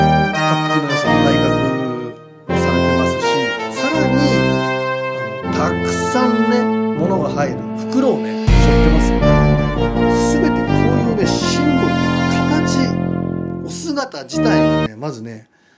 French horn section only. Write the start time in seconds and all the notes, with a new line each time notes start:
1.05 A#3 D#4
2.49 G3 C4
3.94 G3 C4
5.43 G3 C4
6.18 A3
6.96 G3
7.34 F3
7.52 A3
8.48 A#3
9.19 D4
9.56 D4
9.76 A#3
9.94 A#3
10.69 G3
11.04 F3
11.22 A#3
11.41 F3
14.34 D#4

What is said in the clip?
滑腹の良さ、体格をされてますし、さらに、あの、たくさんね、物が入る袋をね、背負ってますよね。すべてこういうね、シンボルというか、形、お姿自体がね、まずね、